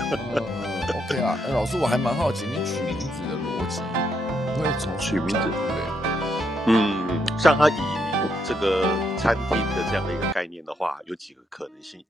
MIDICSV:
0, 0, Header, 1, 6, 480
1, 0, Start_track
1, 0, Key_signature, 0, "major"
1, 0, Tempo, 348635
1, 1119, Time_signature, 4, 2, 24, 8
1, 14214, End_track
2, 0, Start_track
2, 0, Title_t, "Fiddle"
2, 0, Program_c, 0, 110
2, 0, Note_on_c, 0, 80, 110
2, 162, Note_on_c, 0, 79, 86
2, 183, Note_off_c, 0, 80, 0
2, 397, Note_off_c, 0, 79, 0
2, 405, Note_on_c, 0, 72, 59
2, 643, Note_on_c, 0, 76, 93
2, 664, Note_off_c, 0, 72, 0
2, 884, Note_on_c, 0, 79, 108
2, 904, Note_off_c, 0, 76, 0
2, 1123, Note_on_c, 0, 81, 95
2, 1144, Note_off_c, 0, 79, 0
2, 1362, Note_on_c, 0, 79, 92
2, 1382, Note_off_c, 0, 81, 0
2, 1603, Note_on_c, 0, 77, 83
2, 1624, Note_off_c, 0, 79, 0
2, 1835, Note_off_c, 0, 77, 0
2, 1843, Note_on_c, 0, 76, 84
2, 2080, Note_on_c, 0, 77, 94
2, 2101, Note_off_c, 0, 76, 0
2, 2321, Note_off_c, 0, 77, 0
2, 2328, Note_on_c, 0, 76, 92
2, 2561, Note_on_c, 0, 74, 80
2, 2581, Note_off_c, 0, 76, 0
2, 2800, Note_on_c, 0, 73, 99
2, 2821, Note_off_c, 0, 74, 0
2, 3046, Note_on_c, 0, 71, 82
2, 3067, Note_off_c, 0, 73, 0
2, 3279, Note_on_c, 0, 74, 91
2, 3299, Note_off_c, 0, 71, 0
2, 3514, Note_on_c, 0, 76, 101
2, 3534, Note_off_c, 0, 74, 0
2, 3735, Note_off_c, 0, 76, 0
2, 3743, Note_on_c, 0, 72, 96
2, 3988, Note_on_c, 0, 71, 83
2, 4009, Note_off_c, 0, 72, 0
2, 4222, Note_off_c, 0, 71, 0
2, 4230, Note_on_c, 0, 62, 63
2, 4464, Note_on_c, 0, 67, 73
2, 4485, Note_off_c, 0, 62, 0
2, 4690, Note_off_c, 0, 67, 0
2, 4698, Note_on_c, 0, 71, 99
2, 4943, Note_on_c, 0, 69, 77
2, 4963, Note_off_c, 0, 71, 0
2, 5675, Note_on_c, 0, 72, 95
2, 5696, Note_off_c, 0, 69, 0
2, 6874, Note_off_c, 0, 72, 0
2, 7580, Note_on_c, 0, 72, 96
2, 7835, Note_on_c, 0, 73, 100
2, 7855, Note_off_c, 0, 72, 0
2, 8064, Note_off_c, 0, 73, 0
2, 8073, Note_on_c, 0, 64, 47
2, 8293, Note_on_c, 0, 67, 88
2, 8314, Note_off_c, 0, 64, 0
2, 8544, Note_on_c, 0, 71, 116
2, 8564, Note_off_c, 0, 67, 0
2, 8801, Note_on_c, 0, 69, 91
2, 8822, Note_off_c, 0, 71, 0
2, 9522, Note_off_c, 0, 69, 0
2, 10475, Note_on_c, 0, 82, 101
2, 10708, Note_on_c, 0, 83, 101
2, 10729, Note_off_c, 0, 82, 0
2, 10947, Note_on_c, 0, 81, 97
2, 10968, Note_off_c, 0, 83, 0
2, 11204, Note_on_c, 0, 79, 85
2, 11224, Note_off_c, 0, 81, 0
2, 11435, Note_off_c, 0, 79, 0
2, 11443, Note_on_c, 0, 77, 87
2, 11688, Note_on_c, 0, 76, 88
2, 11709, Note_off_c, 0, 77, 0
2, 11932, Note_on_c, 0, 77, 98
2, 11953, Note_off_c, 0, 76, 0
2, 12166, Note_on_c, 0, 81, 99
2, 12187, Note_off_c, 0, 77, 0
2, 12412, Note_on_c, 0, 77, 97
2, 12432, Note_off_c, 0, 81, 0
2, 12645, Note_on_c, 0, 76, 86
2, 12665, Note_off_c, 0, 77, 0
2, 12884, Note_off_c, 0, 76, 0
2, 12891, Note_on_c, 0, 77, 86
2, 13123, Note_on_c, 0, 79, 98
2, 13144, Note_off_c, 0, 77, 0
2, 13367, Note_on_c, 0, 80, 118
2, 13387, Note_off_c, 0, 79, 0
2, 13608, Note_on_c, 0, 79, 96
2, 13628, Note_off_c, 0, 80, 0
2, 13835, Note_off_c, 0, 79, 0
2, 13843, Note_on_c, 0, 72, 76
2, 14074, Note_on_c, 0, 76, 93
2, 14094, Note_off_c, 0, 72, 0
2, 14214, Note_off_c, 0, 76, 0
2, 14214, End_track
3, 0, Start_track
3, 0, Title_t, "Mandolin"
3, 0, Program_c, 1, 25
3, 5425, Note_on_c, 1, 60, 85
3, 5432, Note_on_c, 1, 65, 93
3, 5435, Note_on_c, 1, 72, 96
3, 5437, Note_on_c, 1, 81, 90
3, 5555, Note_off_c, 1, 60, 0
3, 5559, Note_off_c, 1, 65, 0
3, 5560, Note_off_c, 1, 72, 0
3, 5561, Note_off_c, 1, 81, 0
3, 6391, Note_on_c, 1, 60, 101
3, 6397, Note_on_c, 1, 65, 83
3, 6401, Note_on_c, 1, 72, 109
3, 6404, Note_on_c, 1, 81, 110
3, 6518, Note_off_c, 1, 60, 0
3, 6521, Note_off_c, 1, 65, 0
3, 6523, Note_off_c, 1, 72, 0
3, 6525, Note_off_c, 1, 81, 0
3, 7347, Note_on_c, 1, 57, 99
3, 7352, Note_on_c, 1, 64, 91
3, 7358, Note_on_c, 1, 73, 95
3, 7358, Note_on_c, 1, 79, 98
3, 7477, Note_off_c, 1, 57, 0
3, 7479, Note_off_c, 1, 64, 0
3, 7482, Note_off_c, 1, 73, 0
3, 7482, Note_off_c, 1, 79, 0
3, 8308, Note_on_c, 1, 57, 97
3, 8314, Note_on_c, 1, 64, 92
3, 8318, Note_on_c, 1, 73, 94
3, 8323, Note_on_c, 1, 79, 102
3, 8437, Note_off_c, 1, 57, 0
3, 8440, Note_off_c, 1, 64, 0
3, 8442, Note_off_c, 1, 73, 0
3, 8445, Note_off_c, 1, 79, 0
3, 9274, Note_on_c, 1, 57, 84
3, 9277, Note_on_c, 1, 65, 81
3, 9281, Note_on_c, 1, 74, 90
3, 9287, Note_on_c, 1, 81, 97
3, 9400, Note_off_c, 1, 57, 0
3, 9402, Note_off_c, 1, 65, 0
3, 9404, Note_off_c, 1, 74, 0
3, 9407, Note_off_c, 1, 81, 0
3, 10232, Note_on_c, 1, 57, 90
3, 10241, Note_on_c, 1, 65, 95
3, 10246, Note_on_c, 1, 74, 106
3, 10246, Note_on_c, 1, 81, 103
3, 10360, Note_off_c, 1, 57, 0
3, 10365, Note_off_c, 1, 65, 0
3, 10367, Note_off_c, 1, 74, 0
3, 10367, Note_off_c, 1, 81, 0
3, 11186, Note_on_c, 1, 59, 79
3, 11191, Note_on_c, 1, 74, 101
3, 11193, Note_on_c, 1, 67, 83
3, 11197, Note_on_c, 1, 79, 97
3, 11317, Note_off_c, 1, 59, 0
3, 11320, Note_off_c, 1, 74, 0
3, 11321, Note_off_c, 1, 67, 0
3, 11323, Note_off_c, 1, 79, 0
3, 12146, Note_on_c, 1, 59, 88
3, 12155, Note_on_c, 1, 67, 94
3, 12158, Note_on_c, 1, 74, 100
3, 12160, Note_on_c, 1, 79, 105
3, 12277, Note_off_c, 1, 59, 0
3, 12282, Note_off_c, 1, 67, 0
3, 12284, Note_off_c, 1, 74, 0
3, 12284, Note_off_c, 1, 79, 0
3, 13107, Note_on_c, 1, 60, 89
3, 13115, Note_on_c, 1, 64, 86
3, 13117, Note_on_c, 1, 72, 98
3, 13121, Note_on_c, 1, 79, 97
3, 13238, Note_off_c, 1, 60, 0
3, 13242, Note_off_c, 1, 64, 0
3, 13244, Note_off_c, 1, 72, 0
3, 13245, Note_off_c, 1, 79, 0
3, 14065, Note_on_c, 1, 60, 85
3, 14071, Note_on_c, 1, 64, 91
3, 14077, Note_on_c, 1, 72, 98
3, 14078, Note_on_c, 1, 79, 112
3, 14197, Note_off_c, 1, 60, 0
3, 14200, Note_off_c, 1, 64, 0
3, 14204, Note_off_c, 1, 72, 0
3, 14204, Note_off_c, 1, 79, 0
3, 14214, End_track
4, 0, Start_track
4, 0, Title_t, "Five-string banjo"
4, 0, Program_c, 2, 105
4, 4957, Note_on_c, 2, 60, 71
4, 5197, Note_on_c, 2, 57, 59
4, 5432, Note_on_c, 2, 65, 59
4, 5630, Note_off_c, 2, 60, 0
4, 5662, Note_off_c, 2, 57, 0
4, 5668, Note_on_c, 2, 57, 76
4, 5892, Note_off_c, 2, 65, 0
4, 5909, Note_on_c, 2, 65, 68
4, 6154, Note_off_c, 2, 57, 0
4, 6159, Note_on_c, 2, 57, 61
4, 6394, Note_on_c, 2, 67, 54
4, 6586, Note_off_c, 2, 65, 0
4, 6639, Note_on_c, 2, 65, 58
4, 6874, Note_on_c, 2, 61, 70
4, 6875, Note_off_c, 2, 67, 0
4, 6876, Note_off_c, 2, 65, 0
4, 7116, Note_off_c, 2, 57, 0
4, 7122, Note_on_c, 2, 55, 59
4, 7362, Note_on_c, 2, 64, 57
4, 7549, Note_off_c, 2, 61, 0
4, 7589, Note_off_c, 2, 55, 0
4, 7606, Note_on_c, 2, 55, 66
4, 7827, Note_off_c, 2, 64, 0
4, 7843, Note_on_c, 2, 64, 66
4, 8066, Note_off_c, 2, 55, 0
4, 8083, Note_on_c, 2, 55, 60
4, 8322, Note_on_c, 2, 67, 59
4, 8514, Note_off_c, 2, 64, 0
4, 8558, Note_on_c, 2, 64, 58
4, 8751, Note_off_c, 2, 55, 0
4, 8792, Note_off_c, 2, 64, 0
4, 8797, Note_on_c, 2, 62, 64
4, 8800, Note_off_c, 2, 67, 0
4, 9039, Note_on_c, 2, 57, 57
4, 9282, Note_on_c, 2, 67, 58
4, 9525, Note_off_c, 2, 62, 0
4, 9525, Note_on_c, 2, 62, 60
4, 9710, Note_off_c, 2, 57, 0
4, 9759, Note_on_c, 2, 57, 63
4, 9954, Note_off_c, 2, 67, 0
4, 9984, Note_off_c, 2, 62, 0
4, 10000, Note_on_c, 2, 62, 63
4, 10228, Note_off_c, 2, 62, 0
4, 10244, Note_on_c, 2, 62, 57
4, 10433, Note_off_c, 2, 57, 0
4, 10485, Note_on_c, 2, 50, 57
4, 10703, Note_off_c, 2, 62, 0
4, 10720, Note_on_c, 2, 62, 68
4, 10721, Note_off_c, 2, 50, 0
4, 11204, Note_on_c, 2, 67, 55
4, 11393, Note_off_c, 2, 62, 0
4, 11438, Note_on_c, 2, 59, 60
4, 11678, Note_on_c, 2, 55, 64
4, 11875, Note_off_c, 2, 67, 0
4, 11904, Note_off_c, 2, 59, 0
4, 11921, Note_on_c, 2, 59, 56
4, 12153, Note_on_c, 2, 62, 60
4, 12352, Note_off_c, 2, 55, 0
4, 12394, Note_on_c, 2, 50, 55
4, 12592, Note_off_c, 2, 59, 0
4, 12626, Note_off_c, 2, 62, 0
4, 12632, Note_on_c, 2, 64, 64
4, 12636, Note_off_c, 2, 50, 0
4, 12877, Note_on_c, 2, 55, 57
4, 13115, Note_on_c, 2, 67, 59
4, 13310, Note_off_c, 2, 64, 0
4, 13355, Note_on_c, 2, 60, 59
4, 13550, Note_off_c, 2, 55, 0
4, 13594, Note_on_c, 2, 55, 65
4, 13791, Note_off_c, 2, 67, 0
4, 13819, Note_off_c, 2, 60, 0
4, 13836, Note_on_c, 2, 60, 64
4, 14076, Note_on_c, 2, 64, 58
4, 14214, Note_off_c, 2, 55, 0
4, 14214, Note_off_c, 2, 60, 0
4, 14214, Note_off_c, 2, 64, 0
4, 14214, End_track
5, 0, Start_track
5, 0, Title_t, "Steel-string acoustic guitar"
5, 0, Program_c, 3, 25
5, 0, Note_on_c, 3, 60, 101
5, 0, Note_on_c, 3, 64, 97
5, 138, Note_off_c, 3, 60, 0
5, 142, Note_off_c, 3, 64, 0
5, 161, Note_on_c, 3, 45, 89
5, 616, Note_off_c, 3, 45, 0
5, 642, Note_on_c, 3, 43, 85
5, 1097, Note_off_c, 3, 43, 0
5, 1132, Note_on_c, 3, 41, 89
5, 1592, Note_on_c, 3, 53, 87
5, 1604, Note_on_c, 3, 57, 99
5, 1612, Note_on_c, 3, 60, 95
5, 1619, Note_on_c, 3, 65, 96
5, 1824, Note_off_c, 3, 65, 0
5, 1827, Note_off_c, 3, 53, 0
5, 1834, Note_off_c, 3, 57, 0
5, 1838, Note_off_c, 3, 60, 0
5, 1841, Note_on_c, 3, 65, 57
5, 1868, Note_on_c, 3, 60, 46
5, 2037, Note_off_c, 3, 41, 0
5, 2069, Note_off_c, 3, 65, 0
5, 2082, Note_off_c, 3, 60, 0
5, 2083, Note_on_c, 3, 48, 89
5, 2554, Note_on_c, 3, 53, 86
5, 2562, Note_on_c, 3, 57, 81
5, 2572, Note_on_c, 3, 60, 88
5, 2580, Note_on_c, 3, 65, 91
5, 2992, Note_off_c, 3, 48, 0
5, 3011, Note_off_c, 3, 53, 0
5, 3015, Note_off_c, 3, 57, 0
5, 3021, Note_off_c, 3, 60, 0
5, 3024, Note_off_c, 3, 65, 0
5, 3038, Note_on_c, 3, 43, 84
5, 3503, Note_on_c, 3, 50, 90
5, 3515, Note_on_c, 3, 55, 97
5, 3520, Note_on_c, 3, 59, 93
5, 3529, Note_on_c, 3, 67, 97
5, 3949, Note_off_c, 3, 43, 0
5, 3966, Note_off_c, 3, 50, 0
5, 3972, Note_off_c, 3, 55, 0
5, 3974, Note_off_c, 3, 59, 0
5, 3979, Note_off_c, 3, 67, 0
5, 3984, Note_on_c, 3, 50, 90
5, 4430, Note_off_c, 3, 50, 0
5, 4447, Note_on_c, 3, 50, 88
5, 4462, Note_on_c, 3, 55, 83
5, 4466, Note_on_c, 3, 59, 89
5, 4477, Note_on_c, 3, 67, 87
5, 4917, Note_off_c, 3, 50, 0
5, 4925, Note_off_c, 3, 55, 0
5, 4927, Note_off_c, 3, 59, 0
5, 4933, Note_off_c, 3, 67, 0
5, 4948, Note_on_c, 3, 41, 95
5, 5424, Note_on_c, 3, 53, 84
5, 5434, Note_on_c, 3, 57, 88
5, 5445, Note_on_c, 3, 60, 101
5, 5451, Note_on_c, 3, 65, 94
5, 5864, Note_off_c, 3, 41, 0
5, 5886, Note_off_c, 3, 53, 0
5, 5891, Note_off_c, 3, 57, 0
5, 5897, Note_off_c, 3, 60, 0
5, 5899, Note_off_c, 3, 65, 0
5, 5903, Note_on_c, 3, 41, 88
5, 6365, Note_off_c, 3, 41, 0
5, 6387, Note_on_c, 3, 43, 80
5, 6848, Note_off_c, 3, 43, 0
5, 6866, Note_on_c, 3, 45, 92
5, 7341, Note_on_c, 3, 52, 100
5, 7355, Note_on_c, 3, 55, 99
5, 7362, Note_on_c, 3, 61, 94
5, 7370, Note_on_c, 3, 64, 89
5, 7578, Note_off_c, 3, 64, 0
5, 7581, Note_off_c, 3, 52, 0
5, 7588, Note_off_c, 3, 55, 0
5, 7592, Note_off_c, 3, 61, 0
5, 7595, Note_on_c, 3, 64, 64
5, 7618, Note_on_c, 3, 61, 49
5, 7784, Note_off_c, 3, 45, 0
5, 7825, Note_off_c, 3, 64, 0
5, 7836, Note_off_c, 3, 61, 0
5, 7837, Note_on_c, 3, 40, 95
5, 8315, Note_on_c, 3, 52, 84
5, 8322, Note_on_c, 3, 55, 87
5, 8333, Note_on_c, 3, 61, 104
5, 8342, Note_on_c, 3, 64, 91
5, 8750, Note_off_c, 3, 40, 0
5, 8772, Note_off_c, 3, 52, 0
5, 8776, Note_off_c, 3, 55, 0
5, 8781, Note_off_c, 3, 61, 0
5, 8786, Note_off_c, 3, 64, 0
5, 8798, Note_on_c, 3, 50, 89
5, 9264, Note_off_c, 3, 50, 0
5, 9281, Note_on_c, 3, 50, 91
5, 9292, Note_on_c, 3, 57, 96
5, 9292, Note_on_c, 3, 62, 85
5, 9308, Note_on_c, 3, 65, 108
5, 9736, Note_off_c, 3, 50, 0
5, 9741, Note_off_c, 3, 57, 0
5, 9741, Note_off_c, 3, 62, 0
5, 9749, Note_off_c, 3, 65, 0
5, 9759, Note_on_c, 3, 45, 99
5, 10225, Note_on_c, 3, 50, 88
5, 10236, Note_on_c, 3, 57, 87
5, 10246, Note_on_c, 3, 62, 83
5, 10250, Note_on_c, 3, 65, 91
5, 10671, Note_off_c, 3, 45, 0
5, 10688, Note_off_c, 3, 50, 0
5, 10693, Note_off_c, 3, 57, 0
5, 10699, Note_off_c, 3, 62, 0
5, 10700, Note_off_c, 3, 65, 0
5, 10715, Note_on_c, 3, 43, 92
5, 11185, Note_on_c, 3, 50, 97
5, 11196, Note_on_c, 3, 55, 83
5, 11202, Note_on_c, 3, 59, 88
5, 11209, Note_on_c, 3, 67, 102
5, 11629, Note_off_c, 3, 43, 0
5, 11648, Note_off_c, 3, 50, 0
5, 11654, Note_off_c, 3, 55, 0
5, 11657, Note_off_c, 3, 59, 0
5, 11660, Note_off_c, 3, 67, 0
5, 11669, Note_on_c, 3, 50, 93
5, 12126, Note_off_c, 3, 50, 0
5, 12143, Note_on_c, 3, 50, 80
5, 12152, Note_on_c, 3, 55, 92
5, 12161, Note_on_c, 3, 59, 84
5, 12167, Note_on_c, 3, 67, 91
5, 12607, Note_off_c, 3, 50, 0
5, 12612, Note_off_c, 3, 55, 0
5, 12616, Note_off_c, 3, 59, 0
5, 12619, Note_off_c, 3, 67, 0
5, 12631, Note_on_c, 3, 48, 95
5, 13113, Note_on_c, 3, 52, 91
5, 13119, Note_on_c, 3, 55, 85
5, 13135, Note_on_c, 3, 60, 89
5, 13137, Note_on_c, 3, 64, 100
5, 13548, Note_off_c, 3, 48, 0
5, 13573, Note_off_c, 3, 52, 0
5, 13576, Note_off_c, 3, 55, 0
5, 13584, Note_off_c, 3, 60, 0
5, 13584, Note_off_c, 3, 64, 0
5, 13593, Note_on_c, 3, 43, 86
5, 14061, Note_on_c, 3, 52, 84
5, 14073, Note_on_c, 3, 55, 80
5, 14078, Note_on_c, 3, 60, 90
5, 14087, Note_on_c, 3, 64, 93
5, 14214, Note_off_c, 3, 43, 0
5, 14214, Note_off_c, 3, 52, 0
5, 14214, Note_off_c, 3, 55, 0
5, 14214, Note_off_c, 3, 60, 0
5, 14214, Note_off_c, 3, 64, 0
5, 14214, End_track
6, 0, Start_track
6, 0, Title_t, "Upright bass"
6, 0, Program_c, 4, 32
6, 167, Note_on_c, 4, 31, 85
6, 919, Note_off_c, 4, 31, 0
6, 1120, Note_on_c, 4, 41, 85
6, 1874, Note_off_c, 4, 41, 0
6, 2075, Note_on_c, 4, 36, 93
6, 2831, Note_off_c, 4, 36, 0
6, 3035, Note_on_c, 4, 43, 91
6, 3791, Note_off_c, 4, 43, 0
6, 3985, Note_on_c, 4, 38, 90
6, 4745, Note_off_c, 4, 38, 0
6, 4945, Note_on_c, 4, 41, 92
6, 5705, Note_off_c, 4, 41, 0
6, 5899, Note_on_c, 4, 36, 90
6, 6661, Note_off_c, 4, 36, 0
6, 6871, Note_on_c, 4, 33, 82
6, 7629, Note_off_c, 4, 33, 0
6, 7830, Note_on_c, 4, 28, 97
6, 8589, Note_off_c, 4, 28, 0
6, 8791, Note_on_c, 4, 38, 86
6, 9549, Note_off_c, 4, 38, 0
6, 9758, Note_on_c, 4, 33, 95
6, 10514, Note_off_c, 4, 33, 0
6, 10713, Note_on_c, 4, 31, 93
6, 11471, Note_off_c, 4, 31, 0
6, 11669, Note_on_c, 4, 38, 87
6, 12429, Note_off_c, 4, 38, 0
6, 12625, Note_on_c, 4, 36, 82
6, 13387, Note_off_c, 4, 36, 0
6, 13590, Note_on_c, 4, 31, 91
6, 14214, Note_off_c, 4, 31, 0
6, 14214, End_track
0, 0, End_of_file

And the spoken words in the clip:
嗯，OK 啊，哎，老师，我还蛮好奇你取名字的逻辑。你会从取名字嘞？嗯，像他以这个餐厅的这样的一个概念的话，有几个可能性。